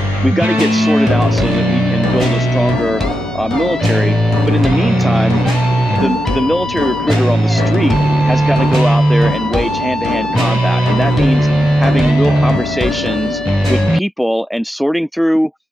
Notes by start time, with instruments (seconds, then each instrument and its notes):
Already playing: picked electric bass G1, distorted electric guitar G2
0.41 picked electric bass A2, distorted electric guitar A3
0.58 snare
1.07 picked electric bass A1, distorted electric guitar A2, mid tom
1.22 floor tom
1.37 picked electric bass B0, distorted electric guitar B1, lead electric guitar D5, kick, floor tom
2.04 floor tom
2.20 picked electric bass B1, distorted electric guitar B2, lead electric guitar E5, snare
2.69 floor tom
3.00 lead electric guitar F#5, kick, floor tom
3.51 floor tom
3.61 lead electric guitar E5
3.80 picked electric bass A1, distorted electric guitar A2, lead electric guitar D5, snare
4.32 floor tom
4.47 floor tom
4.64 picked electric bass B0, distorted electric guitar B1, lead electric guitar F#5, kick, floor tom
5.30 floor tom
5.45 picked electric bass B1, distorted electric guitar B2, lead electric guitar A5, snare
5.96 floor tom
6.26 lead electric guitar B5, kick, floor tom
6.77 floor tom
7.08 picked electric bass A1, distorted electric guitar A2, lead electric guitar F#5, snare
7.56 lead electric guitar E5, floor tom
7.74 floor tom
7.90 picked electric bass D1, distorted electric guitar D2, lead electric guitar A5, kick, floor tom
8.56 floor tom
8.72 picked electric bass D2, distorted electric guitar D3, lead electric guitar B5, snare
9.22 floor tom
9.53 lead electric guitar A5, kick, floor tom
10.05 floor tom
10.35 picked electric bass B1, distorted electric guitar B2, lead electric guitar B5, snare
10.86 floor tom
11.02 floor tom
11.17 picked electric bass D1, distorted electric guitar D2, lead electric guitar D5, kick, floor tom
11.83 floor tom
11.99 picked electric bass D2, distorted electric guitar D3, lead electric guitar E5, kick
12.25 mid tom
12.50 floor tom
12.81 lead electric guitar D5, kick, floor tom
13.06 floor tom
13.46 picked electric bass G1, distorted electric guitar G2
13.64 lead electric guitar C#5, snare
13.88 picked electric bass E1, distorted electric guitar E2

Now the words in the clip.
we've got to get sorted out so that we can build a stronger uh, military. But in the meantime, the the military recruiter on the street has got to go out there and wage hand to hand combat. And that means having real conversations with people and sorting through